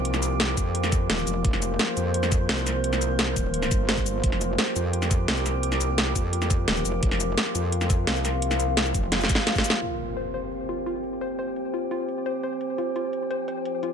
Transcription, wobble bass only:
X:1
M:4/4
L:1/8
Q:1/4=172
K:Cphr
V:1 name="Wobble bass" clef=bass
C,,3 F,,3 E,,, F,,, | F,,,2 z F,,3 C,,2- | C,,3 E,,,2 G,,,3 | F,,,2 z F,,3 C,,2- |
C,,3 F,,3 E,,, F,,, | F,,,2 z F,,3 C,,2- | C,,3 F,,,2 z3 | z8 |
z8 | z8 |]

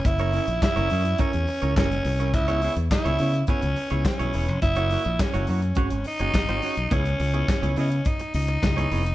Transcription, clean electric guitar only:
X:1
M:4/4
L:1/16
Q:1/4=105
K:C#dor
V:1 name="Clean electric guitar"
z [CEAc] [CEAc] z2 [CEAc] [CEAc] z [CEAc] z2 [CEAc] [CEAc] z2 [CEAc] | z [B,EGc] [B,EGc] z2 [B,EGc] [B,EGc] z [B,EGc] z2 [B,EGc] z [B,EGc] [B,EGc] z | z [A,EFc] [A,EFc] z2 [A,EFc] [A,EFc] z [CFGc] z2 [CFGc] z [CFGc] [CFGc] z | [B,EGc] z2 [B,EGc] z [B,EGc] [B,EGd] z6 [B,EGc] [B,EGc] z |]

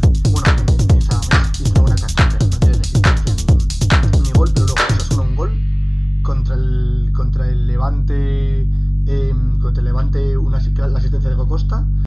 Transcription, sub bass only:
X:1
M:4/4
L:1/16
Q:1/4=139
K:Eblyd
V:1 name="Sub bass" clef=bass
z E,,, E,,, E,,, z E,,, E,,, E,,, z E,,, E,,, E,,, z E,,, E,,, E,,, | z E,,, E,,, E,,, z E,,, E,,, E,,, z E,,, E,,, E,,, z E,,, E,,, E,,, | z E,,, E,,, E,,, z E,,, E,,, E,,, z E,,, E,,, E,,, z E,,, E,,, E,,, | G,,,16- |
G,,,16- | G,,,16- | G,,,16 |]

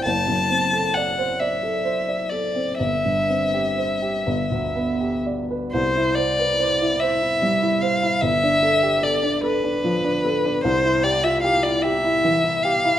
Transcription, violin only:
X:1
M:6/8
L:1/16
Q:3/8=48
K:C
V:1 name="Violin"
a4 ^f2 e4 d2 | e8- e2 z2 | c2 d4 e4 f2 | e4 d2 B6 |
c2 d e f d e4 f2 |]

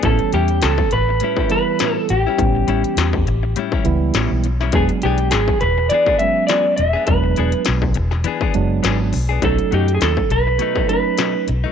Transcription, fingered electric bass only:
X:1
M:4/4
L:1/16
Q:"Swing 16ths" 1/4=102
K:A
V:1 name="Fingered electric bass" clef=bass
A,,, z E,,2 C,, z A,,,2 z6 A,,, z | A,,,2 A,,, z E,,2 A,,,2 z2 C,,2 A,,, B,,,3 | E,,, z B,,,2 G,,, z E,,,2 z6 E,,, z | E,,,2 E,,, z B,,,2 E,,,2 z2 F,,,2 G,,,2 B,,,2 |
B,,, z F,,2 ^D,, z B,,,2 z6 B,,, z |]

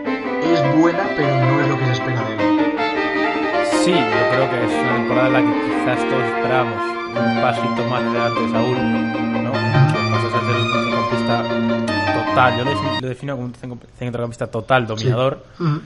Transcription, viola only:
X:1
M:3/4
L:1/8
Q:1/4=153
K:C
V:1 name="Viola"
C C C C C C | E E E E E E | [K:Bb] E E E E E E | F F F F F F |
B,2 D2 E2 | F4 F z | F F F F F F | E E E E E E |
F F F F F F | F F F F F F | E E E E E E |]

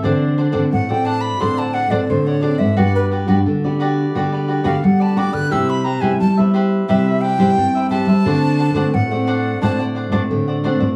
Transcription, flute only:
X:1
M:4/4
L:1/16
Q:1/4=88
K:Dmix
V:1 name="Flute"
z4 f g a b c' a f d c ^c d e | f B z8 z =f ^f a d' f' | e' b _b _a =a2 z2 e2 g4 a2- | a4 f4 a2 z6 |]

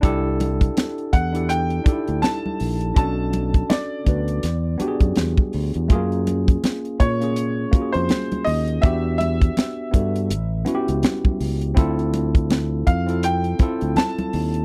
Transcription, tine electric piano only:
X:1
M:4/4
L:1/16
Q:"Swing 16ths" 1/4=82
K:Em
V:1 name="Tine electric piano"
[DEGA]6- [DEGA] [DEGA]3 [D^DEGA]6 | [^CDFA]6 [B,DFB]2 z2 [B,DFG^G]6 | [A,^A,^C^E^G]6- [=A,^A,CEG] [A,CEG]3 [A,CEFG]6 | [B,DFG]6 [B,DFA]2 z2 [B,^CEFG]6 |
[CE=FA]6- [CEFA] [CEFA]3 [CEFA]6 |]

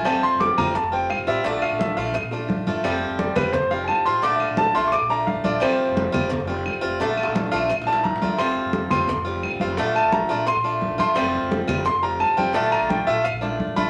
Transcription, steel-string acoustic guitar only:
X:1
M:4/4
L:1/8
Q:1/4=173
K:F
V:1 name="Steel-string acoustic guitar"
[F,G,CF]3 [G,CF] z [G,CF]2 [G,CF] | [D,A,DF]3 [A,DF] z [A,DF]2 [A,DF] | [F,G,CF]3 [G,CF] z [G,CF]2 [G,CF] | [D,A,DF]3 [A,DF] z [A,DF]2 [A,DF] |
[F,G,CF]3 [G,CF] z [G,CF]2 [G,CF] | [D,A,DF]3 [A,DF] z [A,DF]2 [A,DF] | [F,G,CF]3 [G,CF] z [G,CF]2 [G,CF] | [D,A,DF]3 [A,DF] z [A,DF]2 [A,DF] |
[F,G,CF]3 [G,CF] z [G,CF]2 [G,CF] | [D,A,DF]3 [A,DF] z [A,DF]2 [A,DF] |]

